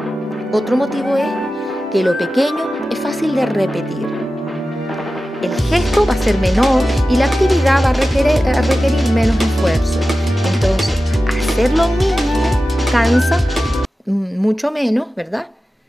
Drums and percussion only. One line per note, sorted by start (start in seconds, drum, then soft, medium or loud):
0.04 closed hi-hat medium
0.21 closed hi-hat medium
0.31 snare soft
0.38 closed hi-hat medium
0.56 closed hi-hat medium
0.65 snare medium
0.72 closed hi-hat medium
0.90 snare medium
0.90 closed hi-hat medium
1.00 closed hi-hat soft
1.08 closed hi-hat medium
1.25 open hi-hat medium
1.34 snare soft
1.43 closed hi-hat medium
1.60 closed hi-hat medium
1.69 snare soft
1.77 closed hi-hat medium
1.94 closed hi-hat medium
2.12 closed hi-hat medium
2.21 snare medium
2.29 closed hi-hat medium
2.38 snare soft
2.47 closed hi-hat medium
2.56 snare soft
2.65 closed hi-hat medium
2.73 snare soft
2.82 closed hi-hat medium
2.99 closed hi-hat medium
3.08 snare soft
3.16 closed hi-hat medium
3.33 closed hi-hat medium
3.42 snare medium
3.51 closed hi-hat medium
3.68 snare medium
3.68 closed hi-hat medium
3.77 closed hi-hat soft
3.85 closed hi-hat medium
4.03 open hi-hat medium
4.12 snare soft
4.20 closed hi-hat medium
4.37 closed hi-hat medium
4.47 snare soft
4.55 closed hi-hat medium
4.71 closed hi-hat medium
4.89 snare medium
4.89 closed hi-hat medium
4.98 snare loud
4.98 closed hi-hat medium
5.06 snare loud
5.06 closed hi-hat medium
5.15 snare medium
5.15 closed hi-hat medium
5.24 closed hi-hat medium
5.33 snare soft
5.41 closed hi-hat medium
5.51 snare soft
5.59 kick loud
5.59 closed hi-hat medium
5.59 crash loud
5.76 closed hi-hat medium
5.85 snare soft
5.93 snare loud
5.93 closed hi-hat medium
5.93 closed hi-hat loud
6.11 closed hi-hat medium
6.21 snare medium
6.28 closed hi-hat medium
6.45 kick loud
6.45 snare medium
6.45 closed hi-hat medium
6.55 snare soft
6.55 closed hi-hat soft
6.63 snare loud
6.63 closed hi-hat medium
6.80 closed hi-hat medium
6.80 open hi-hat medium
6.89 snare soft
6.89 snare medium
6.97 kick loud
6.97 closed hi-hat medium
7.15 closed hi-hat medium
7.24 snare soft
7.32 snare loud
7.32 closed hi-hat loud
7.32 closed hi-hat medium
7.49 snare loud
7.49 snare soft
7.49 closed hi-hat medium
7.66 closed hi-hat medium
7.76 snare medium
7.84 kick loud
7.84 closed hi-hat medium
7.93 snare soft
8.01 snare loud
8.01 closed hi-hat medium
8.10 kick medium
8.10 snare medium
8.10 snare soft
8.19 closed hi-hat medium
8.28 snare medium
8.36 kick loud
8.36 closed hi-hat medium
8.54 closed hi-hat medium
8.63 snare soft
8.71 snare loud
8.71 closed hi-hat medium
8.88 closed hi-hat medium
8.97 snare medium
9.06 closed hi-hat medium
9.23 kick loud
9.23 snare medium
9.23 closed hi-hat medium
9.32 snare soft
9.32 closed hi-hat soft
9.40 snare loud
9.40 closed hi-hat loud
9.40 closed hi-hat medium
9.58 closed hi-hat medium
9.58 open hi-hat medium
9.67 snare soft
9.67 snare medium
9.74 kick loud
9.74 closed hi-hat medium
9.92 closed hi-hat medium
10.01 snare soft
10.09 snare loud
10.09 closed hi-hat medium
10.27 snare soft
10.27 closed hi-hat medium
10.36 snare soft
10.44 snare loud
10.44 closed hi-hat medium
10.54 snare medium
10.61 kick loud
10.61 snare loud
10.61 closed hi-hat medium
10.79 snare loud
10.79 closed hi-hat medium
10.88 kick medium
10.88 snare loud
10.88 snare soft
10.88 closed hi-hat medium
10.97 closed hi-hat medium
11.06 closed hi-hat medium
11.14 kick loud
11.14 closed hi-hat medium
11.31 closed hi-hat medium
11.40 snare soft
11.48 snare loud
11.48 closed hi-hat medium
11.66 closed hi-hat medium
11.75 snare medium
11.83 closed hi-hat medium
12.00 kick loud
12.00 snare soft
12.00 closed hi-hat medium
12.09 snare soft
12.09 closed hi-hat soft
12.17 snare loud
12.17 closed hi-hat loud
12.17 closed hi-hat medium
12.35 closed hi-hat medium
12.35 open hi-hat medium
12.44 snare soft
12.44 snare medium
12.52 kick loud
12.52 closed hi-hat medium
12.70 closed hi-hat medium
12.78 snare medium
12.78 snare soft
12.87 snare loud
12.87 closed hi-hat medium
13.05 snare loud
13.05 snare soft
13.05 closed hi-hat medium
13.22 closed hi-hat loud
13.22 closed hi-hat medium
13.31 snare medium
13.39 kick loud
13.39 closed hi-hat medium
13.49 snare medium
13.56 snare loud
13.56 closed hi-hat medium
13.65 kick medium
13.65 snare medium
13.65 snare soft
13.74 closed hi-hat medium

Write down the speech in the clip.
Otro motivo es que lo pequeño es fácil de repetir. El gesto va a ser menor y la actividad va a requerir, menos esfuerzo. Entonces, hacer lo mínimo cansa mm, mucho menos, ¿verdad?